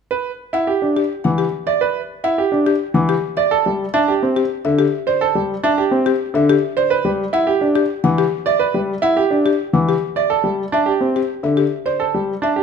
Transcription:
0.11 grand piano B4
0.53 grand piano E4, marimba F#5
0.67 grand piano G4
0.82 grand piano D4
0.97 marimba G4
1.24 grand piano E3, marimba F#5
1.38 marimba G4
1.67 grand piano D5, marimba E5
1.81 grand piano B4
2.24 grand piano E4, marimba F#5
2.38 grand piano G4
2.52 grand piano D4
2.66 marimba G4
2.94 grand piano E3, marimba F#5
3.09 marimba G4
3.37 grand piano D5, marimba E5
3.51 grand piano A4
3.66 grand piano G3
3.94 grand piano D4, marimba E5
4.08 grand piano G4
4.23 grand piano C4
4.36 marimba G4
4.65 grand piano D3, marimba E5
4.79 marimba G4
5.07 grand piano C5, marimba D5
5.21 grand piano A4
5.35 grand piano G3
5.63 grand piano D4, marimba E5
5.78 grand piano G4
5.91 grand piano C4
6.06 marimba G4
6.34 grand piano D3, marimba E5
6.49 marimba G4
6.77 grand piano C5, marimba D5
6.90 grand piano B4
7.05 grand piano G3
7.33 grand piano E4, marimba F#5
7.47 grand piano G4
7.61 grand piano D4
7.76 marimba G4
8.04 grand piano E3, marimba F#5
8.18 marimba G4
8.46 grand piano D5, marimba E5
8.59 grand piano B4
8.74 grand piano G3
9.02 grand piano E4, marimba F#5
9.17 grand piano G4
9.31 grand piano D4
9.46 marimba G4
9.73 grand piano E3, marimba F#5
9.89 marimba G4
10.16 grand piano D5, marimba E5
10.30 grand piano A4
10.44 grand piano G3
10.72 grand piano D4, marimba E5
10.86 grand piano G4
11.01 grand piano C4
11.16 marimba G4
11.43 grand piano D3, marimba E5
11.57 marimba G4
11.86 grand piano C5, marimba D5
12.00 grand piano A4
12.14 grand piano G3
12.42 grand piano D4, marimba E5
12.56 grand piano G4

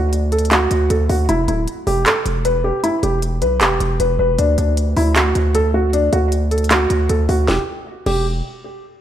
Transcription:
Already playing: 808-style bass D2
0.13 closed hi-hat
0.32 felt piano A4, closed hi-hat
0.39 closed hi-hat
0.45 closed hi-hat
0.51 felt piano F#4, clap, closed hi-hat
0.71 808-style bass D2, closed hi-hat
0.90 808-style bass D2, felt piano A4, closed hi-hat
1.09 808-style bass D2, felt piano F#4, open hi-hat
1.29 808-style bass E1, felt piano E4, closed hi-hat
1.48 808-style bass D1, felt piano E4, closed hi-hat
1.68 closed hi-hat
1.87 808-style bass E1, felt piano G4, open hi-hat
2.06 felt piano A4, clap, closed hi-hat
2.26 808-style bass E1, closed hi-hat
2.45 felt piano B4, closed hi-hat
2.64 felt piano G4
2.84 felt piano E4, closed hi-hat
3.03 808-style bass E1, felt piano G4, closed hi-hat
3.22 closed hi-hat
3.42 808-style bass B1, felt piano B4, closed hi-hat
3.61 808-style bass E1, felt piano G4, clap, closed hi-hat
3.80 808-style bass E1, closed hi-hat
4.00 808-style bass E1, felt piano B4, closed hi-hat
4.19 808-style bass E1, felt piano B4
4.38 808-style bass D2, felt piano D4, closed hi-hat
4.58 808-style bass D2, felt piano D4, closed hi-hat
4.77 closed hi-hat
4.96 808-style bass D2, felt piano E4, open hi-hat
5.16 felt piano F#4, clap, closed hi-hat
5.35 808-style bass D2, closed hi-hat
5.55 felt piano A4, closed hi-hat
5.74 felt piano F#4
5.93 felt piano D4, closed hi-hat
6.13 808-style bass D2, felt piano F#4, closed hi-hat
6.32 closed hi-hat
6.51 felt piano A4, closed hi-hat
6.58 closed hi-hat
6.64 closed hi-hat
6.71 felt piano F#4, clap, closed hi-hat
6.90 808-style bass D2, closed hi-hat
7.09 808-style bass D2, felt piano A4, closed hi-hat
7.29 808-style bass D2, felt piano F#4, open hi-hat
7.48 808-style bass E1, felt piano G4, snare
8.06 808-style bass E1, felt piano G4, crash

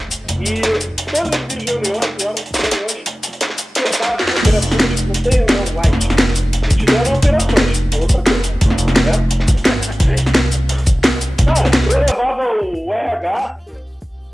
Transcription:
Already playing: upright bass F1
0.11 closed hi-hat, shaker
0.28 upright bass F1, closed hi-hat
0.46 closed hi-hat, shaker
0.56 closed hi-hat
0.63 snare, closed hi-hat
0.73 snare
0.81 closed hi-hat, shaker
0.98 closed hi-hat
1.07 snare
1.15 closed hi-hat, shaker
1.24 upright bass C2, closed hi-hat
1.32 snare, closed hi-hat
1.50 upright bass F1, closed hi-hat, shaker
1.60 closed hi-hat
1.67 upright bass F1, closed hi-hat
1.85 closed hi-hat, shaker
1.94 closed hi-hat
2.02 snare, closed hi-hat
2.19 closed hi-hat, shaker
2.37 closed hi-hat
2.46 closed hi-hat
2.54 snare, closed hi-hat, shaker
2.58 snare, closed hi-hat
2.63 snare, closed hi-hat
2.71 snare, closed hi-hat
2.89 closed hi-hat, shaker
3.06 upright bass F1, closed hi-hat
3.23 closed hi-hat, shaker
3.33 closed hi-hat
3.41 snare, closed hi-hat
3.50 snare
3.58 closed hi-hat, shaker
3.75 snare, closed hi-hat
3.85 snare, closed hi-hat
3.93 upright bass A#1, snare, closed hi-hat, shaker
4.02 snare, closed hi-hat
4.19 snare
4.27 snare
4.37 snare
4.45 upright bass F1, kick, closed hi-hat, crash
4.62 closed hi-hat, shaker
4.71 snare, closed hi-hat
4.80 snare, closed hi-hat
4.97 closed hi-hat, shaker
5.14 closed hi-hat
5.24 closed hi-hat
5.32 kick, closed hi-hat, shaker
5.49 snare, closed hi-hat
5.66 closed hi-hat, shaker
5.83 upright bass F1, kick, closed hi-hat
5.93 snare
6.01 closed hi-hat, shaker
6.10 snare, closed hi-hat
6.18 snare, closed hi-hat
6.28 snare
6.36 closed hi-hat, shaker
6.53 closed hi-hat
6.62 snare
6.71 kick, closed hi-hat, shaker
6.80 upright bass C2, closed hi-hat
6.88 snare, closed hi-hat
7.05 upright bass F1, closed hi-hat, shaker
7.14 closed hi-hat
7.22 upright bass F1, kick, closed hi-hat
7.40 closed hi-hat, shaker
7.49 snare, closed hi-hat
7.57 snare, closed hi-hat
7.74 closed hi-hat, shaker
7.92 closed hi-hat
8.01 closed hi-hat
8.09 kick, closed hi-hat, shaker
8.26 snare, closed hi-hat
8.44 closed hi-hat, shaker
8.61 upright bass F1, kick, closed hi-hat
8.70 snare
8.78 closed hi-hat, shaker
8.88 snare, closed hi-hat
8.96 snare, closed hi-hat
9.05 snare
9.13 closed hi-hat, shaker
9.31 closed hi-hat
9.40 snare
9.48 upright bass A#1, kick, closed hi-hat, shaker
9.57 closed hi-hat
9.65 upright bass G#1, snare, closed hi-hat
9.83 closed hi-hat, shaker
9.92 closed hi-hat
10.00 upright bass C2, kick, closed hi-hat
10.17 closed hi-hat, shaker
10.26 snare, closed hi-hat
10.35 snare, closed hi-hat
10.52 closed hi-hat, shaker
10.69 closed hi-hat
10.78 closed hi-hat
10.86 kick, closed hi-hat, shaker
11.03 snare, closed hi-hat
11.21 closed hi-hat, shaker
11.38 upright bass C2, kick, closed hi-hat
11.48 snare
11.56 closed hi-hat, shaker
11.65 snare, closed hi-hat
11.73 snare, closed hi-hat
11.82 snare
11.90 closed hi-hat, shaker
12.08 closed hi-hat

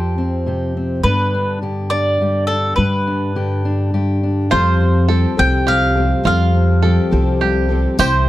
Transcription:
Already playing: upright bass F2, steel-string acoustic guitar F2 F3 C4 G4, mandolin C5
0.18 steel-string acoustic guitar C4
0.46 steel-string acoustic guitar C3 G4
0.77 steel-string acoustic guitar C4
1.03 upright bass G2, steel-string acoustic guitar G2 D3 B3 D4, mandolin B4
1.08 steel-string acoustic guitar G4
1.34 steel-string acoustic guitar D4
1.62 steel-string acoustic guitar D3 G4
1.90 steel-string acoustic guitar D4, mandolin D5
2.21 steel-string acoustic guitar G2 G4
2.47 steel-string acoustic guitar D4, mandolin A4
2.76 upright bass G2, steel-string acoustic guitar G2 G4, mandolin B4
3.07 steel-string acoustic guitar D4
3.35 steel-string acoustic guitar D3 G4
3.65 steel-string acoustic guitar D4
3.94 steel-string acoustic guitar G2 G4
4.23 steel-string acoustic guitar D4
4.50 steel-string acoustic guitar F2, upright bass F2, twelve-string acoustic guitar F3 G3 C4 G4 A4, five-string banjo F4, mandolin C5
4.81 steel-string acoustic guitar C4
5.08 steel-string acoustic guitar F3 G4, twelve-string acoustic guitar G3 C4 G4 A4, five-string banjo A4
5.37 upright bass C2, twelve-string acoustic guitar F3 G3 C4 G4 A4, steel-string acoustic guitar C4, mandolin G5
5.67 steel-string acoustic guitar C3 G3, five-string banjo G4, mandolin F5
5.95 steel-string acoustic guitar C4, twelve-string acoustic guitar C4 G4 A4
6.23 steel-string acoustic guitar F2, upright bass F2, twelve-string acoustic guitar F3 G3 C4 G4 A4, five-string banjo F4, mandolin F5
6.55 steel-string acoustic guitar C4
6.82 steel-string acoustic guitar F3 G4, twelve-string acoustic guitar G3 C4 G4 A4, five-string banjo A4
7.11 upright bass C2, twelve-string acoustic guitar F3 G3 C4 G4 A4, steel-string acoustic guitar C4
7.41 steel-string acoustic guitar C3 G3, five-string banjo G4
7.69 steel-string acoustic guitar C4, twelve-string acoustic guitar C4 G4 A4
7.98 upright bass C2, twelve-string acoustic guitar C3 E3 G3 C4 E4 C5, five-string banjo G4, mandolin C5, tambourine

